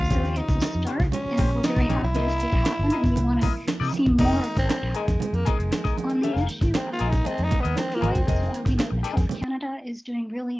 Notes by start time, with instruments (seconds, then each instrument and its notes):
Already playing: tonewheel organ C#3 F3 G4 C5, tenor saxophone F4
0.10 fingered electric bass D#2, clean electric guitar C#4 G4 C5, kick, closed hi-hat, muted conga
0.24 snare
0.29 tenor saxophone F4
0.36 tenor saxophone D#4, closed hi-hat
0.49 fingered electric bass C#2, muted clean electric guitar stroke, kick, snare
0.61 muted clean electric guitar stroke, snare, closed hi-hat, high conga
0.75 fingered electric bass F2
0.87 clean electric guitar C#4 G4 C5, closed hi-hat
1.00 fingered electric bass C#2, muted clean electric guitar stroke, kick, snare
1.12 tenor saxophone C#4, muted clean electric guitar stroke, closed hi-hat, muted conga, low conga
1.26 muted fingered electric bass stroke
1.37 fingered electric bass A#1, clean electric guitar C#4 G4 C5, kick, open hi-hat, muted conga, low conga
1.51 muted clean electric guitar stroke
1.63 tenor saxophone D#4, muted clean electric guitar stroke, snare, closed hi-hat, high conga
1.76 fingered electric bass C2, muted clean electric guitar stroke, kick, snare
1.89 fingered electric bass A#1, clean electric guitar C#4 G4 C#5, closed hi-hat, high conga
2.02 fingered electric bass B1, tenor saxophone E4, muted clean electric guitar stroke
2.14 fingered electric bass C2, tonewheel organ E3 A#3 E4, clean electric guitar E4 A#4 D#5, closed hi-hat, muted conga
2.28 snare
2.40 closed hi-hat
2.53 fingered electric bass A#1, muted clean electric guitar stroke, kick
2.65 muted clean electric guitar stroke, snare, closed hi-hat, high conga
2.79 fingered electric bass G1
2.90 clean electric guitar E4 A#4 D#5, closed hi-hat
3.04 fingered electric bass G1, muted clean electric guitar stroke, kick, snare
3.16 fingered electric bass C2, muted clean electric guitar stroke, closed hi-hat, muted conga
3.41 clean electric guitar E4 A#4 D#5, kick, open hi-hat, muted conga, low conga
3.54 muted clean electric guitar stroke
3.67 muted clean electric guitar stroke, snare, closed hi-hat, high conga
3.80 fingered electric bass C3, clean electric guitar E4 A#4 D#5, snare
3.93 closed hi-hat, high conga
4.05 fingered electric bass E1, muted clean electric guitar stroke, kick
4.18 fingered electric bass F1, tonewheel organ D#3 G#3 A#3 G5, tenor saxophone D#4, clean electric guitar G#4 A#4 D#5, kick, closed hi-hat, crash, muted conga
4.32 snare
4.44 closed hi-hat
4.57 fingered electric bass G#1, tenor saxophone C4, muted clean electric guitar stroke, kick, snare, closed hi-hat
4.69 muted clean electric guitar stroke, snare, closed hi-hat, high conga
4.82 fingered electric bass A#1, muted clean electric guitar stroke
4.94 tenor saxophone G#3, clean electric guitar G#4 A#4 D#5, closed hi-hat
5.07 fingered electric bass F2, muted clean electric guitar stroke, kick, snare, closed hi-hat
5.20 muted clean electric guitar stroke, muted fingered electric bass stroke, closed hi-hat, muted conga, low conga
5.33 fingered electric bass F2, tenor saxophone A#3, muted clean electric guitar stroke, closed hi-hat
5.45 tenor saxophone G#3, clean electric guitar G#4 A#4 D#5, kick, closed hi-hat, muted conga, low conga
5.59 fingered electric bass F1, muted clean electric guitar stroke, closed hi-hat
5.71 muted clean electric guitar stroke, snare, closed hi-hat, high conga
5.84 clean electric guitar G#4 A#4 D#5, kick, snare
5.98 closed hi-hat, high conga
6.10 muted clean electric guitar stroke, closed hi-hat
6.22 clean electric guitar G#4 A#4 F5, closed hi-hat, muted conga
6.36 fingered electric bass F1, snare
6.49 closed hi-hat, muted conga
6.61 fingered electric bass G#1, muted clean electric guitar stroke, kick, snare, closed hi-hat
6.74 tenor saxophone C4, muted clean electric guitar stroke, snare, closed hi-hat, high conga
6.87 muted clean electric guitar stroke
6.93 tenor saxophone F4
6.99 fingered electric bass A#1, clean electric guitar G#4 A#4 D#5, closed hi-hat
7.09 tenor saxophone D#4, muted clean electric guitar stroke, kick, closed hi-hat
7.13 snare
7.25 tenor saxophone C4, clean electric guitar G#4 A#4 D#5, muted fingered electric bass stroke, closed hi-hat, muted conga
7.38 fingered electric bass F2, closed hi-hat
7.44 tenor saxophone D#4
7.51 muted clean electric guitar stroke, kick, closed hi-hat, muted conga, low conga
7.60 tenor saxophone B3, clean electric guitar A#4 D#5
7.65 fingered electric bass D#2, clean electric guitar G#4, closed hi-hat
7.77 tenor saxophone C4, snare, closed hi-hat, high conga
7.89 muted clean electric guitar stroke, snare
7.95 tenor saxophone A#3
8.01 fingered electric bass G#1, clean electric guitar G#4 A#4 D#5, closed hi-hat, high conga
8.11 tenor saxophone C4, muted clean electric guitar stroke, closed hi-hat
8.16 fingered electric bass E1, kick
8.27 fingered electric bass F1, clean electric guitar G#4 A#4 D#5, kick, closed hi-hat, muted conga
8.42 snare
8.54 closed hi-hat
8.65 fingered electric bass G#1, muted clean electric guitar stroke, kick, snare, closed hi-hat
8.78 muted clean electric guitar stroke, snare, closed hi-hat, high conga
8.90 fingered electric bass A#1, muted clean electric guitar stroke
9.03 clean electric guitar G#4 A#4 D#5, closed hi-hat
9.17 fingered electric bass F2, muted clean electric guitar stroke, kick, snare, closed hi-hat
9.29 muted clean electric guitar stroke, muted fingered electric bass stroke, closed hi-hat, muted conga, low conga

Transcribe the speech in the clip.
So it's a start, and we're very happy to see it happen, and we want to see more of that happen. On the issue of uh, opioids, uh, we know that Health Canada is doing really